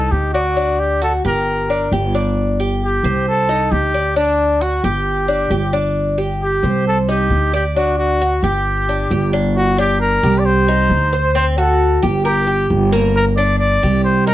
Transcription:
Already playing: cuban tres D#4, trumpet A4
0.11 upright bass D2, trumpet G4
0.33 trumpet F#4, cuban tres D5
0.57 cuban tres D4
0.80 trumpet G4
1.01 cuban tres F#4, trumpet A4
1.24 upright bass G1, cuban tres G4, trumpet A#4
1.70 cuban tres D4
1.91 upright bass G1, cuban tres G4
2.15 cuban tres D4
2.60 cuban tres G4
2.84 trumpet G4
3.03 upright bass C2, cuban tres C5
3.28 trumpet A4
3.49 cuban tres D#4
3.71 upright bass D2, trumpet G4
3.94 cuban tres D5
4.16 cuban tres D4, trumpet D4
4.61 cuban tres F#4, trumpet F#4
4.83 upright bass G1, cuban tres G4, trumpet G4
5.28 cuban tres D4
5.50 upright bass G1, cuban tres G4
5.73 cuban tres D4
6.18 cuban tres G4
6.43 trumpet G4
6.63 upright bass C2, cuban tres C5
6.88 trumpet A4
7.09 cuban tres D#4, trumpet G4
7.30 upright bass D2
7.53 trumpet G4, cuban tres D5
7.76 cuban tres D4, trumpet F#4
7.98 trumpet F#4
8.21 cuban tres F#4
8.42 upright bass G1, trumpet G4, cuban tres G4
8.89 cuban tres D4
9.10 upright bass G1, cuban tres G4
9.33 cuban tres D4
9.57 trumpet F#4
9.78 cuban tres D4, trumpet G4
10.00 trumpet A#4
10.23 upright bass C2, cuban tres G4
10.39 trumpet D5
10.45 trumpet C5
10.68 cuban tres D#4
10.89 upright bass D2
11.13 cuban tres C5
11.35 cuban tres C4, trumpet C5
11.58 cuban tres F#4, trumpet A4
12.03 upright bass G1, cuban tres G4
12.25 trumpet G4, cuban tres A#4
12.47 cuban tres G4
12.70 upright bass G1
12.92 cuban tres A#3
13.16 trumpet A#4
13.36 cuban tres D4, trumpet D5
13.59 trumpet D5
13.83 upright bass C2, cuban tres G4
14.04 trumpet C5
14.26 cuban tres D#4, trumpet A#4

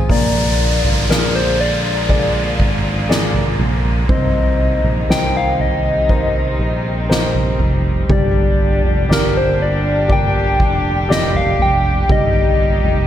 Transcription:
Already playing: grand piano C4 G#4 C5
0.09 fingered electric bass A#1, string section D3 F3 G#3 A#3 F4, grand piano A#3, soft synth lead D5, kick, floor tom, crash, downlifter
0.85 fingered electric bass G#1, floor tom
1.09 fingered electric bass A#1, grand piano G#4 A#4 D5, soft synth lead A#4, snare
1.35 soft synth lead C5
1.61 soft synth lead D5
2.09 grand piano G#4 A#4 D5, kick, floor tom
2.60 fingered electric bass G#1, kick
3.09 grand piano G#4 A#4 D5, snare
3.34 floor tom
3.59 fingered electric bass A#1, floor tom
4.09 fingered electric bass C2, string section C3 D#3 G3 D#4, grand piano C4, soft synth lead D#5, kick, floor tom
4.84 fingered electric bass A#1, floor tom
5.09 fingered electric bass C2, grand piano A#4 C5 D#5, soft synth lead G5, snare
5.37 soft synth lead F5
5.59 soft synth lead D#5, floor tom
6.09 string section C4, grand piano A#4 C5 D#5, kick, floor tom
6.59 fingered electric bass A#1
7.09 grand piano A#4 C5 D#5, snare
7.34 floor tom
7.60 fingered electric bass F1, floor tom
8.10 fingered electric bass G1, string section A#2 D3 D4 G4, grand piano G3, soft synth lead D5, kick, floor tom
8.85 fingered electric bass F1, floor tom
9.09 fingered electric bass G1, grand piano G4 A#4 D5, soft synth lead A#4, snare
9.37 soft synth lead C5
9.62 soft synth lead D5
10.08 grand piano G4 A#4 D5, kick, floor tom
10.12 soft synth lead G5
10.60 fingered electric bass F1, kick
11.09 grand piano G4 A#4 D5, soft synth lead D#5, snare
11.34 soft synth lead F5, floor tom
11.59 fingered electric bass F1, soft synth lead G5, floor tom
12.09 fingered electric bass G1, string section A#2 D#3 D#4, grand piano G3, soft synth lead D#5, kick, floor tom
12.84 fingered electric bass F1, floor tom

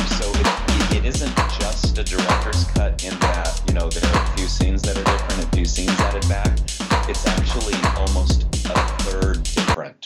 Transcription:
Already playing: sub bass D#1
0.11 snare, closed hi-hat
0.22 open hi-hat
0.34 sub bass C2, snare, closed hi-hat
0.45 snare, clap, closed hi-hat
0.57 sub bass D#1, closed hi-hat
0.68 sub bass C2, snare, open hi-hat
0.80 sub bass F1, snare, closed hi-hat
0.91 kick, closed hi-hat
1.03 sub bass F1
1.14 kick, open hi-hat
1.26 snare, closed hi-hat
1.37 kick, clap, closed hi-hat
1.49 closed hi-hat
1.61 sub bass D#1, snare, open hi-hat
1.72 closed hi-hat
1.83 kick, closed hi-hat
1.95 closed hi-hat
2.07 open hi-hat
2.19 snare, closed hi-hat
2.30 kick, clap, closed hi-hat
2.42 closed hi-hat
2.53 sub bass F2, open hi-hat
2.65 sub bass F1
2.76 kick, closed hi-hat
2.88 sub bass F1
2.99 open hi-hat
3.11 snare, closed hi-hat
3.22 kick, clap, closed hi-hat
3.34 closed hi-hat
3.45 sub bass D#1, open hi-hat
3.57 closed hi-hat
3.68 kick, closed hi-hat
3.80 closed hi-hat
3.91 open hi-hat
4.03 sub bass C2, snare, closed hi-hat
4.14 kick, clap, closed hi-hat
4.26 sub bass F1, closed hi-hat
4.37 open hi-hat
4.61 kick, closed hi-hat
4.73 sub bass F1
4.84 kick, open hi-hat
4.96 snare, closed hi-hat
5.07 kick, clap, closed hi-hat
5.19 closed hi-hat
5.30 sub bass D#1, snare, open hi-hat
5.42 closed hi-hat
5.53 kick, closed hi-hat
5.65 closed hi-hat
5.76 open hi-hat
5.88 snare, closed hi-hat
5.99 kick, clap, closed hi-hat
6.11 closed hi-hat
6.22 sub bass F2, open hi-hat
6.34 sub bass F1
6.45 kick, closed hi-hat
6.57 sub bass F1, closed hi-hat
6.68 open hi-hat
6.80 snare, open hi-hat
6.91 kick, clap, closed hi-hat
7.03 closed hi-hat
7.14 sub bass D#1, open hi-hat
7.26 snare, closed hi-hat
7.38 kick, closed hi-hat
7.50 clap, open hi-hat
7.61 open hi-hat
7.73 snare, closed hi-hat
7.84 kick, clap, closed hi-hat
7.96 sub bass C2, closed hi-hat
8.07 open hi-hat
8.30 kick, closed hi-hat
8.42 sub bass F1
8.53 kick, open hi-hat
8.65 snare, closed hi-hat
8.76 kick, clap, closed hi-hat
8.88 closed hi-hat
8.99 sub bass D#1, snare, open hi-hat
9.11 closed hi-hat
9.22 kick, closed hi-hat
9.34 closed hi-hat
9.45 open hi-hat
9.57 snare, closed hi-hat
9.68 kick, clap, closed hi-hat

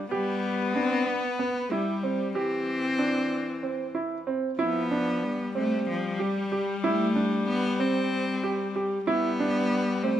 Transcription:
Already playing: viola G3
0.10 cello G3, viola B3, grand piano G4
0.75 cello C4, grand piano D4
1.07 cello B3
1.39 grand piano B3
1.70 viola G3, cello G3, grand piano E4
2.03 grand piano C4
2.35 viola E3, cello C4, grand piano G4
2.99 grand piano D4
3.63 grand piano C4
3.95 grand piano E4
4.27 grand piano C4
4.59 viola F3, cello B3, grand piano E4
4.91 grand piano D4
5.23 viola G3
5.55 cello A3, grand piano C4
5.89 cello F3
6.19 cello G3, grand piano G4
6.52 grand piano G4
6.84 cello A3, grand piano E4
7.16 grand piano D4
7.48 cello B3
7.79 grand piano C4, cello C4
8.43 grand piano G4
8.76 grand piano G4
9.06 viola G3, cello B3, grand piano E4
9.40 grand piano D4
10.03 cello A3, grand piano C4

